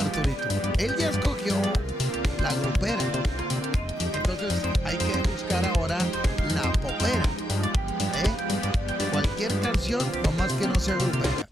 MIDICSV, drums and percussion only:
0, 0, Header, 1, 2, 480
1, 0, Start_track
1, 0, Tempo, 500000
1, 1679, Time_signature, 4, 2, 24, 8
1, 10962, End_track
2, 0, Start_track
2, 0, Title_t, "Drums"
2, 0, Note_on_c, 9, 46, 114
2, 94, Note_off_c, 9, 46, 0
2, 131, Note_on_c, 9, 42, 50
2, 227, Note_off_c, 9, 42, 0
2, 232, Note_on_c, 9, 36, 127
2, 236, Note_on_c, 9, 38, 127
2, 240, Note_on_c, 9, 42, 66
2, 328, Note_off_c, 9, 36, 0
2, 332, Note_off_c, 9, 38, 0
2, 336, Note_off_c, 9, 42, 0
2, 372, Note_on_c, 9, 42, 35
2, 468, Note_off_c, 9, 42, 0
2, 481, Note_on_c, 9, 46, 99
2, 577, Note_off_c, 9, 46, 0
2, 613, Note_on_c, 9, 42, 51
2, 709, Note_off_c, 9, 42, 0
2, 715, Note_on_c, 9, 36, 112
2, 721, Note_on_c, 9, 42, 64
2, 811, Note_off_c, 9, 36, 0
2, 817, Note_off_c, 9, 42, 0
2, 850, Note_on_c, 9, 42, 35
2, 946, Note_off_c, 9, 42, 0
2, 960, Note_on_c, 9, 46, 108
2, 1056, Note_off_c, 9, 46, 0
2, 1093, Note_on_c, 9, 42, 50
2, 1189, Note_off_c, 9, 42, 0
2, 1197, Note_on_c, 9, 38, 125
2, 1201, Note_on_c, 9, 36, 127
2, 1202, Note_on_c, 9, 42, 63
2, 1293, Note_off_c, 9, 38, 0
2, 1297, Note_off_c, 9, 36, 0
2, 1298, Note_off_c, 9, 42, 0
2, 1332, Note_on_c, 9, 42, 38
2, 1428, Note_off_c, 9, 42, 0
2, 1439, Note_on_c, 9, 46, 95
2, 1535, Note_off_c, 9, 46, 0
2, 1571, Note_on_c, 9, 42, 55
2, 1667, Note_off_c, 9, 42, 0
2, 1678, Note_on_c, 9, 36, 116
2, 1682, Note_on_c, 9, 42, 63
2, 1774, Note_off_c, 9, 36, 0
2, 1778, Note_off_c, 9, 42, 0
2, 1811, Note_on_c, 9, 42, 36
2, 1907, Note_off_c, 9, 42, 0
2, 1919, Note_on_c, 9, 46, 118
2, 2015, Note_off_c, 9, 46, 0
2, 2052, Note_on_c, 9, 42, 47
2, 2148, Note_off_c, 9, 42, 0
2, 2156, Note_on_c, 9, 36, 117
2, 2157, Note_on_c, 9, 38, 125
2, 2162, Note_on_c, 9, 42, 63
2, 2252, Note_off_c, 9, 36, 0
2, 2253, Note_off_c, 9, 38, 0
2, 2258, Note_off_c, 9, 42, 0
2, 2292, Note_on_c, 9, 42, 36
2, 2294, Note_on_c, 9, 36, 58
2, 2388, Note_off_c, 9, 42, 0
2, 2390, Note_off_c, 9, 36, 0
2, 2400, Note_on_c, 9, 46, 96
2, 2496, Note_off_c, 9, 46, 0
2, 2531, Note_on_c, 9, 42, 50
2, 2627, Note_off_c, 9, 42, 0
2, 2641, Note_on_c, 9, 42, 61
2, 2642, Note_on_c, 9, 36, 119
2, 2737, Note_off_c, 9, 42, 0
2, 2738, Note_off_c, 9, 36, 0
2, 2772, Note_on_c, 9, 42, 33
2, 2868, Note_off_c, 9, 42, 0
2, 2880, Note_on_c, 9, 46, 107
2, 2976, Note_off_c, 9, 46, 0
2, 3014, Note_on_c, 9, 42, 52
2, 3110, Note_off_c, 9, 42, 0
2, 3117, Note_on_c, 9, 38, 113
2, 3119, Note_on_c, 9, 36, 127
2, 3121, Note_on_c, 9, 42, 62
2, 3213, Note_off_c, 9, 38, 0
2, 3215, Note_off_c, 9, 36, 0
2, 3217, Note_off_c, 9, 42, 0
2, 3253, Note_on_c, 9, 37, 59
2, 3253, Note_on_c, 9, 42, 37
2, 3349, Note_off_c, 9, 37, 0
2, 3349, Note_off_c, 9, 42, 0
2, 3361, Note_on_c, 9, 46, 96
2, 3457, Note_off_c, 9, 46, 0
2, 3493, Note_on_c, 9, 42, 54
2, 3589, Note_off_c, 9, 42, 0
2, 3591, Note_on_c, 9, 36, 110
2, 3602, Note_on_c, 9, 42, 61
2, 3687, Note_off_c, 9, 36, 0
2, 3698, Note_off_c, 9, 42, 0
2, 3734, Note_on_c, 9, 42, 37
2, 3830, Note_off_c, 9, 42, 0
2, 3840, Note_on_c, 9, 46, 108
2, 3936, Note_off_c, 9, 46, 0
2, 3973, Note_on_c, 9, 42, 48
2, 4069, Note_off_c, 9, 42, 0
2, 4077, Note_on_c, 9, 38, 118
2, 4078, Note_on_c, 9, 36, 127
2, 4081, Note_on_c, 9, 42, 63
2, 4173, Note_off_c, 9, 38, 0
2, 4174, Note_off_c, 9, 36, 0
2, 4177, Note_off_c, 9, 42, 0
2, 4213, Note_on_c, 9, 42, 35
2, 4309, Note_off_c, 9, 42, 0
2, 4320, Note_on_c, 9, 46, 94
2, 4416, Note_off_c, 9, 46, 0
2, 4454, Note_on_c, 9, 42, 50
2, 4550, Note_off_c, 9, 42, 0
2, 4559, Note_on_c, 9, 36, 118
2, 4561, Note_on_c, 9, 42, 66
2, 4655, Note_off_c, 9, 36, 0
2, 4657, Note_off_c, 9, 42, 0
2, 4692, Note_on_c, 9, 42, 34
2, 4788, Note_off_c, 9, 42, 0
2, 4800, Note_on_c, 9, 46, 105
2, 4896, Note_off_c, 9, 46, 0
2, 4933, Note_on_c, 9, 42, 51
2, 5029, Note_off_c, 9, 42, 0
2, 5035, Note_on_c, 9, 36, 118
2, 5037, Note_on_c, 9, 38, 116
2, 5041, Note_on_c, 9, 42, 63
2, 5131, Note_off_c, 9, 36, 0
2, 5133, Note_off_c, 9, 38, 0
2, 5137, Note_off_c, 9, 42, 0
2, 5172, Note_on_c, 9, 42, 37
2, 5268, Note_off_c, 9, 42, 0
2, 5281, Note_on_c, 9, 46, 93
2, 5377, Note_off_c, 9, 46, 0
2, 5411, Note_on_c, 9, 42, 50
2, 5507, Note_off_c, 9, 42, 0
2, 5518, Note_on_c, 9, 36, 123
2, 5521, Note_on_c, 9, 42, 64
2, 5614, Note_off_c, 9, 36, 0
2, 5617, Note_off_c, 9, 42, 0
2, 5651, Note_on_c, 9, 42, 35
2, 5747, Note_off_c, 9, 42, 0
2, 5759, Note_on_c, 9, 46, 109
2, 5855, Note_off_c, 9, 46, 0
2, 5888, Note_on_c, 9, 42, 52
2, 5984, Note_off_c, 9, 42, 0
2, 5992, Note_on_c, 9, 38, 118
2, 5996, Note_on_c, 9, 36, 120
2, 5997, Note_on_c, 9, 42, 70
2, 6088, Note_off_c, 9, 38, 0
2, 6092, Note_off_c, 9, 36, 0
2, 6093, Note_off_c, 9, 42, 0
2, 6128, Note_on_c, 9, 36, 66
2, 6129, Note_on_c, 9, 42, 35
2, 6224, Note_off_c, 9, 36, 0
2, 6225, Note_off_c, 9, 42, 0
2, 6237, Note_on_c, 9, 46, 86
2, 6333, Note_off_c, 9, 46, 0
2, 6368, Note_on_c, 9, 42, 52
2, 6464, Note_off_c, 9, 42, 0
2, 6474, Note_on_c, 9, 36, 107
2, 6478, Note_on_c, 9, 42, 65
2, 6570, Note_off_c, 9, 36, 0
2, 6574, Note_off_c, 9, 42, 0
2, 6611, Note_on_c, 9, 42, 37
2, 6707, Note_off_c, 9, 42, 0
2, 6718, Note_on_c, 9, 46, 105
2, 6814, Note_off_c, 9, 46, 0
2, 6849, Note_on_c, 9, 42, 54
2, 6945, Note_off_c, 9, 42, 0
2, 6953, Note_on_c, 9, 36, 124
2, 6954, Note_on_c, 9, 38, 113
2, 6958, Note_on_c, 9, 42, 67
2, 7049, Note_off_c, 9, 36, 0
2, 7050, Note_off_c, 9, 38, 0
2, 7054, Note_off_c, 9, 42, 0
2, 7090, Note_on_c, 9, 42, 40
2, 7186, Note_off_c, 9, 42, 0
2, 7197, Note_on_c, 9, 46, 90
2, 7293, Note_off_c, 9, 46, 0
2, 7329, Note_on_c, 9, 42, 55
2, 7425, Note_off_c, 9, 42, 0
2, 7435, Note_on_c, 9, 36, 122
2, 7437, Note_on_c, 9, 42, 68
2, 7531, Note_off_c, 9, 36, 0
2, 7533, Note_off_c, 9, 42, 0
2, 7568, Note_on_c, 9, 42, 40
2, 7664, Note_off_c, 9, 42, 0
2, 7678, Note_on_c, 9, 46, 105
2, 7774, Note_off_c, 9, 46, 0
2, 7810, Note_on_c, 9, 42, 56
2, 7906, Note_off_c, 9, 42, 0
2, 7914, Note_on_c, 9, 38, 121
2, 7918, Note_on_c, 9, 42, 70
2, 7927, Note_on_c, 9, 36, 102
2, 8010, Note_off_c, 9, 38, 0
2, 8014, Note_off_c, 9, 42, 0
2, 8023, Note_off_c, 9, 36, 0
2, 8050, Note_on_c, 9, 42, 39
2, 8146, Note_off_c, 9, 42, 0
2, 8157, Note_on_c, 9, 46, 85
2, 8253, Note_off_c, 9, 46, 0
2, 8288, Note_on_c, 9, 42, 56
2, 8384, Note_off_c, 9, 42, 0
2, 8391, Note_on_c, 9, 36, 119
2, 8397, Note_on_c, 9, 42, 70
2, 8487, Note_off_c, 9, 36, 0
2, 8493, Note_off_c, 9, 42, 0
2, 8529, Note_on_c, 9, 42, 39
2, 8625, Note_off_c, 9, 42, 0
2, 8638, Note_on_c, 9, 46, 96
2, 8734, Note_off_c, 9, 46, 0
2, 8769, Note_on_c, 9, 42, 53
2, 8865, Note_off_c, 9, 42, 0
2, 8872, Note_on_c, 9, 36, 104
2, 8873, Note_on_c, 9, 38, 117
2, 8878, Note_on_c, 9, 42, 70
2, 8968, Note_off_c, 9, 36, 0
2, 8969, Note_off_c, 9, 38, 0
2, 8974, Note_off_c, 9, 42, 0
2, 9009, Note_on_c, 9, 42, 39
2, 9105, Note_off_c, 9, 42, 0
2, 9116, Note_on_c, 9, 46, 86
2, 9212, Note_off_c, 9, 46, 0
2, 9249, Note_on_c, 9, 42, 59
2, 9345, Note_off_c, 9, 42, 0
2, 9354, Note_on_c, 9, 36, 108
2, 9359, Note_on_c, 9, 42, 68
2, 9450, Note_off_c, 9, 36, 0
2, 9455, Note_off_c, 9, 42, 0
2, 9489, Note_on_c, 9, 42, 38
2, 9585, Note_off_c, 9, 42, 0
2, 9599, Note_on_c, 9, 46, 105
2, 9695, Note_off_c, 9, 46, 0
2, 9730, Note_on_c, 9, 42, 52
2, 9826, Note_off_c, 9, 42, 0
2, 9833, Note_on_c, 9, 38, 126
2, 9837, Note_on_c, 9, 42, 71
2, 9839, Note_on_c, 9, 36, 113
2, 9929, Note_off_c, 9, 38, 0
2, 9933, Note_off_c, 9, 42, 0
2, 9935, Note_off_c, 9, 36, 0
2, 9964, Note_on_c, 9, 38, 39
2, 9968, Note_on_c, 9, 42, 38
2, 9975, Note_on_c, 9, 36, 61
2, 10060, Note_off_c, 9, 38, 0
2, 10064, Note_off_c, 9, 42, 0
2, 10071, Note_off_c, 9, 36, 0
2, 10076, Note_on_c, 9, 46, 86
2, 10172, Note_off_c, 9, 46, 0
2, 10206, Note_on_c, 9, 42, 55
2, 10302, Note_off_c, 9, 42, 0
2, 10317, Note_on_c, 9, 42, 68
2, 10318, Note_on_c, 9, 36, 112
2, 10413, Note_off_c, 9, 42, 0
2, 10414, Note_off_c, 9, 36, 0
2, 10447, Note_on_c, 9, 42, 36
2, 10543, Note_off_c, 9, 42, 0
2, 10557, Note_on_c, 9, 46, 99
2, 10653, Note_off_c, 9, 46, 0
2, 10688, Note_on_c, 9, 42, 55
2, 10784, Note_off_c, 9, 42, 0
2, 10792, Note_on_c, 9, 38, 123
2, 10797, Note_on_c, 9, 42, 70
2, 10888, Note_off_c, 9, 38, 0
2, 10893, Note_off_c, 9, 42, 0
2, 10927, Note_on_c, 9, 38, 54
2, 10927, Note_on_c, 9, 42, 41
2, 10962, Note_off_c, 9, 38, 0
2, 10962, Note_off_c, 9, 42, 0
2, 10962, End_track
0, 0, End_of_file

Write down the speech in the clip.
Arturito. Él ya escogió la grupera. Entonces hay que buscar ahora la popera. ¿Eh? Cualquier canción, nomás que no sea grupera.